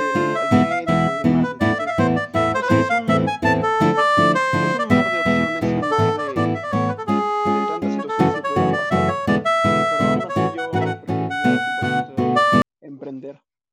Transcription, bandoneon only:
0.00 0.36 C5 medium
0.35 0.72 E5 medium
0.70 0.79 F5 medium
0.87 1.22 E5 medium
1.43 1.51 B4 medium
1.60 1.78 D5 medium
1.79 1.84 E5 medium
1.86 1.98 E5 medium
1.86 1.90 F5 medium
1.99 2.07 C5 medium
2.16 2.24 D5 medium
2.35 2.52 E5 medium
2.54 2.60 C5 medium
2.62 2.68 B4 medium
2.68 2.88 C5 medium
2.90 2.98 F5 medium
3.09 3.17 E5 loud
3.27 3.35 G#5 medium
3.45 3.53 A5 loud
3.63 4.00 A4 medium
3.97 4.32 D5 loud
4.35 4.77 C5 medium
4.79 4.83 D5 medium
4.90 5.59 E5 medium
5.82 5.91 D5 medium
5.91 6.16 A4 medium
6.18 6.27 D5 medium
6.27 6.31 C#5 medium
6.36 6.44 D5 medium
6.54 6.63 E5 medium
6.63 6.71 D5 medium
6.71 6.90 C#5 medium
6.89 6.93 B4 medium
6.98 7.02 A4 medium
7.07 7.77 G#4 medium
7.98 8.03 C#5 medium
8.09 8.34 A4 medium
8.34 8.38 D5 medium
8.44 8.70 C#5 medium
8.73 8.89 D5 medium
8.91 9.09 E5 medium
9.08 9.25 C#5 medium
9.27 9.35 D5 medium
9.45 10.14 E5 loud
10.20 10.23 E5 medium
10.29 10.54 C#5 medium
10.57 10.65 F#5 medium
10.75 10.78 F#5 medium
10.81 10.84 E5 medium
10.86 10.92 F#5 medium
11.30 11.81 F#5 medium
11.83 11.99 F#5 medium
12.36 12.62 D5 loud

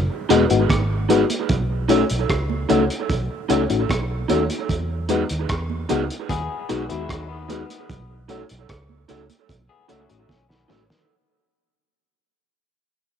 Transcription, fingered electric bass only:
0.31 0.48 E1 medium
0.51 0.68 G#1 medium
0.70 1.23 G#1 medium
1.50 2.03 B1 loud
2.11 2.28 B1 medium
2.30 2.65 C#2 medium
2.71 2.88 C#2 loud
3.10 3.28 B1 medium
3.50 3.68 C#2 medium
3.71 3.87 A1 medium
3.90 4.24 B1 loud
4.31 4.48 D#2 medium
4.70 5.22 E2 loud
5.31 5.47 D#2 medium
5.50 5.84 E2 medium
5.91 6.08 C#2 loud
6.30 6.47 D#2 loud
6.71 6.88 B1 medium
6.91 7.08 D#2 medium
7.10 7.62 D#2 medium
7.90 8.42 B1 medium
8.51 8.68 B1 medium
8.70 9.04 C#2 medium
9.11 9.28 C#2 medium
9.50 9.67 B1 loud
9.91 10.08 C#2 medium
10.11 10.28 A1 medium
10.30 10.64 B1 medium
10.71 10.88 A1 medium

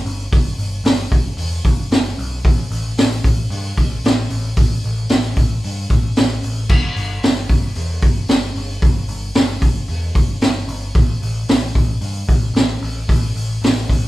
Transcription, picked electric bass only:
0.05 0.26 G1 medium
0.32 0.52 G1 medium
0.58 0.79 G1 medium
0.84 1.05 G1 loud
1.11 1.32 G1 medium
1.37 1.58 E2 medium
1.64 1.85 G1 medium
1.91 2.12 G1 medium
2.18 2.39 B1 medium
2.45 2.65 A1 loud
2.71 2.91 A1 medium
2.98 3.18 A1 medium
3.24 3.44 A1 medium
3.50 3.71 G2 medium
3.77 3.97 A1 loud
4.04 4.25 A1 loud
4.30 4.51 A1 loud
4.57 4.77 A1 loud
4.84 5.04 A1 loud
5.11 5.31 A1 loud
5.36 5.57 A1 medium
5.65 5.84 G2 medium
5.90 6.10 A1 medium
6.17 6.37 A1 loud
6.43 6.64 A1 medium
6.69 6.90 G1 medium
6.97 7.17 G1 medium
7.24 7.44 G1 loud
7.49 7.70 G1 medium
7.76 7.96 E2 medium
8.02 8.23 G1 medium
8.29 8.49 G1 loud
8.55 8.76 G1 medium
8.82 9.02 G1 medium
9.08 9.29 G1 medium
9.36 9.56 G1 loud
9.61 9.82 G1 medium
9.88 10.09 E2 medium
10.15 10.35 G1 medium
10.42 10.62 G1 loud
10.68 10.88 G1 loud
10.95 11.15 A1 loud
11.22 11.42 A1 medium
11.49 11.69 A1 medium
11.75 11.95 A1 medium
12.01 12.22 G2 medium
12.28 12.48 A1 medium
12.54 12.75 A1 loud
12.82 13.02 A1 loud
13.08 13.29 A1 loud
13.35 13.56 A1 medium
13.62 13.82 A1 medium
13.89 14.07 A1 medium

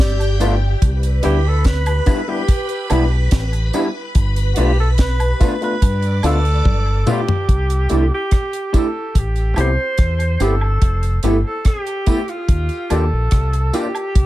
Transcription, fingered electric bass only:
0.00 0.74 G1 medium
0.82 1.20 C2 loud
1.25 1.99 D2 medium
2.91 3.28 B1 loud
3.32 3.70 A1 loud
4.16 4.53 G1 loud
4.58 5.32 B1 loud
5.82 6.20 G2 loud
6.23 6.61 D2 loud
6.66 7.03 G1 medium
7.49 7.86 C2 medium
7.91 8.10 C2 medium
9.16 9.53 A1 medium
9.57 9.76 C2 medium
9.99 10.36 E2 medium
10.40 10.78 G1 medium
10.82 11.19 F1 loud
11.23 11.42 G1 loud
12.49 12.68 D#2 medium
12.91 13.10 D#2 medium
13.13 13.31 A#1 medium
13.32 13.70 C2 loud
14.16 14.25 C2 medium

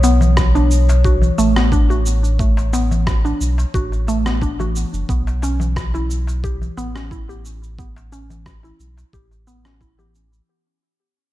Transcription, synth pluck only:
0.04 0.20 B3 medium
0.55 0.70 D4 medium
1.05 1.22 F#4 medium
1.38 1.54 A3 loud
1.56 1.71 B3 medium
1.72 1.89 D4 medium
1.90 2.05 F#4 medium
2.40 2.56 A3 medium
2.73 2.90 B3 medium
3.25 3.40 D4 medium
3.74 3.91 F#4 medium
4.08 4.24 A3 loud
4.26 4.41 B3 medium
4.42 4.59 D4 medium
4.60 4.75 F#4 medium
5.09 5.26 B3 medium
5.43 5.60 C#4 medium
5.95 6.09 E4 medium
6.44 6.61 G4 medium
6.77 6.93 B3 loud
6.95 7.10 C#4 medium
7.11 7.28 E4 medium
7.29 7.44 G4 medium
7.79 7.96 B3 medium
8.12 8.29 C#4 medium
8.64 8.79 E4 medium
9.14 9.30 G4 medium
9.47 9.63 B3 loud
9.65 9.80 C#4 medium
9.81 9.98 E4 medium
9.99 10.14 G4 medium

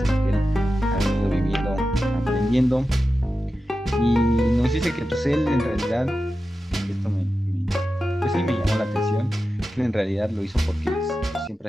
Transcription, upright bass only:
0.02 0.95 G#1 medium
0.98 1.91 G1 medium
1.93 2.86 A#1 medium
2.89 3.22 C2 medium
3.22 3.53 G#1 medium
3.53 3.83 G1 soft
3.86 4.78 C#2 medium
4.80 5.74 D#2 medium
5.75 6.69 F2 medium
6.71 7.65 G2 medium
7.68 8.61 F#2 medium
8.64 9.57 G#2 medium
9.59 10.53 F#2 medium
10.56 11.47 D#2 medium

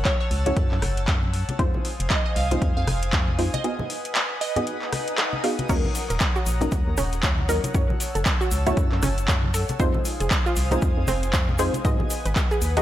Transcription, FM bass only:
0.31 0.53 C#2 medium
0.57 0.69 F#2 medium
0.72 0.80 F#2 medium
0.82 1.09 F#1 medium
1.08 1.44 F#2 loud
1.59 1.71 F2 loud
2.00 2.08 F1 medium
2.36 2.58 C2 medium
2.62 2.74 F2 medium
2.77 2.85 F2 medium
2.87 3.14 F1 medium
3.13 3.49 F2 loud
5.69 5.82 D#2 loud
6.10 6.19 D#1 medium
6.46 6.68 A#1 medium
6.72 6.84 D#2 medium
6.87 6.96 D#2 loud
6.98 7.25 D#1 medium
7.23 7.60 D#2 loud
7.75 7.87 F#2 medium
8.15 8.24 F#1 medium
8.51 8.73 C#2 medium
8.77 8.89 F#2 medium
8.92 9.01 F#2 medium
9.03 9.30 F#1 medium
9.28 9.65 F#2 loud
9.80 9.92 F2 loud
10.21 10.29 F1 loud
10.57 10.78 C2 medium
10.82 10.95 F2 medium
10.97 11.06 F2 medium
11.08 11.35 F1 medium
11.33 11.70 F2 loud
11.85 11.97 G#2 loud
12.26 12.34 G#1 loud
12.62 12.82 D#2 medium

